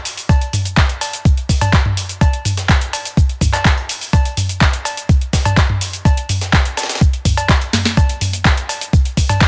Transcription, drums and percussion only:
0.05 closed hi-hat, open hi-hat, shaker
0.17 open hi-hat, shaker
0.29 kick, closed hi-hat, cowbell, shaker
0.41 closed hi-hat
0.53 closed hi-hat, mid tom, open hi-hat, shaker
0.65 closed hi-hat, shaker
0.77 kick, snare, clap, closed hi-hat, shaker
0.89 closed hi-hat
1.01 closed hi-hat, open hi-hat, cowbell, shaker
1.13 closed hi-hat, shaker
1.25 kick, closed hi-hat, shaker
1.37 closed hi-hat
1.49 kick, open hi-hat, shaker
1.61 closed hi-hat, mid tom, cowbell, shaker
1.73 kick, snare, clap, closed hi-hat, shaker
1.85 mid tom
1.97 closed hi-hat, open hi-hat, shaker
2.09 closed hi-hat, shaker
2.21 kick, closed hi-hat, cowbell, shaker
2.33 closed hi-hat
2.45 closed hi-hat, mid tom, open hi-hat, shaker
2.57 snare, closed hi-hat, shaker
2.69 kick, snare, clap, closed hi-hat, shaker
2.81 closed hi-hat
2.93 closed hi-hat, open hi-hat, cowbell, shaker
3.05 closed hi-hat, shaker
3.17 kick, closed hi-hat, shaker
3.29 closed hi-hat
3.41 kick, closed hi-hat, mid tom, open hi-hat, shaker
3.53 snare, clap, closed hi-hat, cowbell, shaker
3.65 kick, snare, clap, closed hi-hat, shaker
3.77 closed hi-hat
3.89 closed hi-hat, open hi-hat, shaker
4.01 open hi-hat, shaker
4.13 kick, closed hi-hat, cowbell, shaker
4.25 closed hi-hat
4.37 closed hi-hat, mid tom, open hi-hat, shaker
4.49 closed hi-hat, shaker
4.61 kick, snare, clap, closed hi-hat, shaker
4.73 closed hi-hat
4.85 closed hi-hat, open hi-hat, cowbell, shaker
4.97 closed hi-hat, shaker
5.09 kick, closed hi-hat, shaker
5.21 closed hi-hat
5.33 kick, snare, closed hi-hat, open hi-hat, shaker
5.45 closed hi-hat, mid tom, cowbell, shaker
5.57 kick, snare, clap, closed hi-hat, shaker
5.69 mid tom
5.81 closed hi-hat, open hi-hat, shaker
5.93 closed hi-hat, shaker
6.05 kick, closed hi-hat, cowbell, shaker
6.17 closed hi-hat
6.29 closed hi-hat, mid tom, open hi-hat, shaker
6.41 snare, closed hi-hat, shaker
6.53 kick, snare, clap, closed hi-hat, shaker
6.65 closed hi-hat
6.77 snare, closed hi-hat, open hi-hat, cowbell, shaker
6.83 snare, closed hi-hat
6.89 snare, closed hi-hat, shaker
6.95 snare, closed hi-hat
7.01 kick, closed hi-hat, shaker
7.13 closed hi-hat
7.25 kick, closed hi-hat, mid tom, open hi-hat, shaker
7.37 closed hi-hat, cowbell, shaker
7.49 kick, snare, clap, closed hi-hat, shaker
7.61 closed hi-hat
7.73 snare, closed hi-hat, mid tom, open hi-hat, shaker
7.85 snare, open hi-hat, shaker
7.97 kick, closed hi-hat, cowbell, shaker
8.09 closed hi-hat
8.21 closed hi-hat, mid tom, open hi-hat, shaker
8.33 closed hi-hat, shaker
8.45 kick, snare, clap, closed hi-hat, shaker
8.57 closed hi-hat
8.69 closed hi-hat, open hi-hat, cowbell, shaker
8.81 closed hi-hat, shaker
8.93 kick, closed hi-hat, shaker
9.05 closed hi-hat
9.17 kick, open hi-hat, shaker
9.29 closed hi-hat, mid tom, cowbell, shaker
9.41 kick, snare, clap, closed hi-hat, shaker

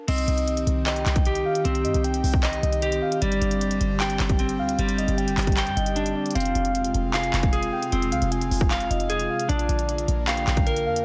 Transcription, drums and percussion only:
0.08 closed hi-hat, crash
0.18 closed hi-hat
0.28 closed hi-hat
0.38 closed hi-hat
0.48 closed hi-hat
0.57 closed hi-hat
0.67 closed hi-hat
0.86 clap, closed hi-hat
0.96 closed hi-hat
1.06 clap, closed hi-hat
1.16 kick, closed hi-hat
1.25 closed hi-hat
1.35 closed hi-hat
1.55 closed hi-hat
1.65 closed hi-hat
1.75 closed hi-hat
1.85 closed hi-hat
1.94 closed hi-hat
2.04 closed hi-hat
2.14 closed hi-hat
2.24 open hi-hat
2.34 kick
2.43 clap, closed hi-hat
2.53 closed hi-hat
2.63 closed hi-hat
2.72 closed hi-hat
2.82 closed hi-hat
2.92 closed hi-hat
3.12 closed hi-hat
3.22 closed hi-hat
3.32 closed hi-hat
3.42 closed hi-hat
3.51 closed hi-hat
3.61 closed hi-hat
3.71 closed hi-hat
3.81 closed hi-hat
4.00 clap, closed hi-hat
4.10 closed hi-hat
4.20 clap, closed hi-hat
4.29 kick, closed hi-hat
4.39 closed hi-hat
4.49 closed hi-hat
4.69 closed hi-hat
4.79 closed hi-hat
4.89 closed hi-hat
4.98 closed hi-hat
5.08 closed hi-hat
5.18 closed hi-hat
5.28 closed hi-hat
5.38 clap, closed hi-hat, open hi-hat
5.42 closed hi-hat
5.47 kick, closed hi-hat
5.52 closed hi-hat
5.57 clap, closed hi-hat
5.67 closed hi-hat
5.77 closed hi-hat
5.86 closed hi-hat
5.96 closed hi-hat
6.06 closed hi-hat
6.26 closed hi-hat
6.30 closed hi-hat
6.35 closed hi-hat
6.40 closed hi-hat
6.45 closed hi-hat
6.55 closed hi-hat
6.65 closed hi-hat
6.75 closed hi-hat
6.84 closed hi-hat
6.94 closed hi-hat
7.14 clap, closed hi-hat
7.23 closed hi-hat
7.33 clap, closed hi-hat
7.43 kick, closed hi-hat
7.53 closed hi-hat
7.63 closed hi-hat
7.82 closed hi-hat
7.92 closed hi-hat
8.02 closed hi-hat
8.12 closed hi-hat
8.22 closed hi-hat
8.32 closed hi-hat
8.41 closed hi-hat
8.51 open hi-hat
8.61 kick
8.71 clap, closed hi-hat
8.80 closed hi-hat
8.91 closed hi-hat
9.00 closed hi-hat
9.10 closed hi-hat
9.19 closed hi-hat
9.39 closed hi-hat
9.49 closed hi-hat
9.59 closed hi-hat
9.69 closed hi-hat
9.79 closed hi-hat
9.89 closed hi-hat
9.98 closed hi-hat
10.08 closed hi-hat
10.28 clap, closed hi-hat
10.37 closed hi-hat
10.47 clap, closed hi-hat
10.57 kick, closed hi-hat
10.67 closed hi-hat
10.76 closed hi-hat
10.96 closed hi-hat

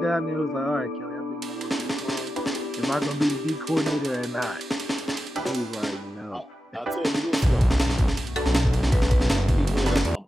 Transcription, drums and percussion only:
1.42 ride
1.61 ride
1.71 snare
1.80 ride
1.89 snare
1.99 ride
2.08 snare
2.17 ride
2.27 ride
2.36 ride
2.46 snare
2.55 ride
2.74 ride
2.83 snare
2.92 ride
3.02 snare
3.11 ride
3.21 snare
3.30 ride
3.49 ride
3.67 ride
3.77 snare
3.86 snare, ride
4.05 ride
4.14 ride
4.23 ride
4.42 ride
4.61 ride
4.71 snare
4.80 ride
4.89 snare
4.98 ride
5.08 snare
5.17 ride
5.27 ride
5.36 ride
5.45 snare
5.55 ride
5.73 ride
5.83 snare
7.05 snare
7.14 snare
7.33 snare
7.42 kick, ride
7.61 kick, ride
7.71 snare
7.80 snare, ride
7.89 snare
7.98 kick, ride
8.08 snare
8.17 ride
8.27 ride
8.36 ride
8.46 snare
8.55 snare, ride
8.64 kick
8.73 ride
8.83 snare
8.92 kick, ride
9.02 snare
9.11 kick, ride
9.21 snare
9.30 snare, ride
9.48 kick, ride
9.67 ride
9.77 snare
9.86 snare, ride
9.96 snare
10.05 ride

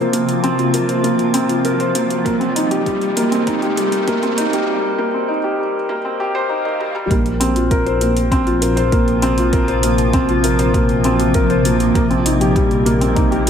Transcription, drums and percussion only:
0.13 closed hi-hat
0.29 closed hi-hat
0.44 closed hi-hat
0.59 closed hi-hat
0.74 closed hi-hat
0.89 closed hi-hat
1.04 closed hi-hat
1.19 closed hi-hat
1.34 closed hi-hat
1.49 closed hi-hat
1.65 closed hi-hat
1.80 closed hi-hat
1.95 closed hi-hat
2.10 closed hi-hat
2.26 kick, closed hi-hat
2.41 closed hi-hat
2.56 closed hi-hat
2.71 closed hi-hat
2.86 kick, closed hi-hat
3.02 closed hi-hat
3.17 closed hi-hat
3.32 closed hi-hat
3.47 kick, closed hi-hat
3.62 closed hi-hat
3.77 closed hi-hat
3.92 closed hi-hat
4.08 kick, closed hi-hat
4.23 closed hi-hat
4.38 closed hi-hat
4.53 closed hi-hat
6.65 high tom
6.81 mid tom
6.96 mid tom
7.11 kick, closed hi-hat
7.26 closed hi-hat
7.41 closed hi-hat
7.56 closed hi-hat
7.71 kick, closed hi-hat
7.87 closed hi-hat
8.01 closed hi-hat
8.17 closed hi-hat
8.32 kick, closed hi-hat
8.47 closed hi-hat
8.62 closed hi-hat
8.77 closed hi-hat
8.92 kick, closed hi-hat
9.08 closed hi-hat
9.22 closed hi-hat
9.38 closed hi-hat
9.53 kick, closed hi-hat
9.68 closed hi-hat
9.83 closed hi-hat
9.98 closed hi-hat
10.13 kick, closed hi-hat
10.29 closed hi-hat
10.44 closed hi-hat
10.59 closed hi-hat
10.74 kick, closed hi-hat
10.89 closed hi-hat
11.04 closed hi-hat
11.20 closed hi-hat
11.34 kick, closed hi-hat
11.50 closed hi-hat
11.65 closed hi-hat
11.80 closed hi-hat
11.95 kick, closed hi-hat
12.11 closed hi-hat
12.26 closed hi-hat
12.41 closed hi-hat
12.56 kick, closed hi-hat
12.71 closed hi-hat
12.86 closed hi-hat
13.01 closed hi-hat
13.16 kick, closed hi-hat
13.32 closed hi-hat

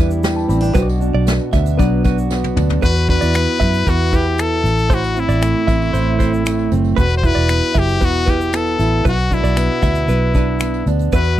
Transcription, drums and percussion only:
0.11 shaker
0.23 snare, tambourine, shaker
0.39 tambourine
0.50 tambourine, shaker
0.63 tambourine, shaker
0.75 kick, tambourine, shaker
0.89 tambourine
1.01 shaker
1.27 snare, tambourine, shaker
1.40 tambourine
1.53 kick, snare, tambourine, shaker
1.66 tambourine, shaker
1.79 kick, tambourine, shaker
2.04 kick, tambourine, shaker
2.18 shaker
2.31 snare, tambourine
2.44 high tom, tambourine
2.57 mid tom, tambourine
2.69 floor tom, tambourine
2.82 kick, tambourine, shaker
2.95 tambourine
3.08 kick, shaker
3.22 shaker
3.34 finger snap, tambourine, shaker
3.47 tambourine
3.60 finger snap, kick, tambourine, shaker
3.73 tambourine, shaker
3.86 kick, tambourine, shaker
4.12 kick, tambourine, shaker
4.38 finger snap, tambourine, shaker
4.65 tambourine, shaker
4.78 tambourine, shaker
4.90 kick, tambourine, shaker
5.04 tambourine
5.16 shaker
5.29 shaker
5.42 finger snap, tambourine, shaker
5.68 kick, tambourine, shaker
5.82 tambourine
5.94 tambourine, shaker
6.20 kick, tambourine, shaker
6.34 shaker
6.46 finger snap, tambourine, shaker
6.59 tambourine
6.72 tambourine, shaker
6.84 tambourine
6.98 kick, tambourine, shaker
7.10 tambourine
7.23 kick, shaker
7.49 finger snap, tambourine, shaker
7.63 tambourine
7.75 kick, tambourine, shaker
7.88 shaker
8.01 kick, tambourine, shaker
8.27 kick, tambourine, shaker
8.41 shaker
8.53 finger snap, tambourine, shaker
8.67 tambourine
8.79 tambourine, shaker
9.05 kick, tambourine, shaker
9.19 tambourine
9.31 kick, shaker
9.44 shaker
9.57 finger snap, tambourine, shaker
9.82 finger snap, kick, tambourine, shaker
9.95 tambourine, shaker
10.09 tambourine, shaker
10.34 kick, tambourine, shaker
10.60 finger snap, tambourine, shaker
10.74 tambourine
10.87 tambourine, shaker
10.99 tambourine, shaker
11.12 kick, tambourine, shaker
11.24 tambourine

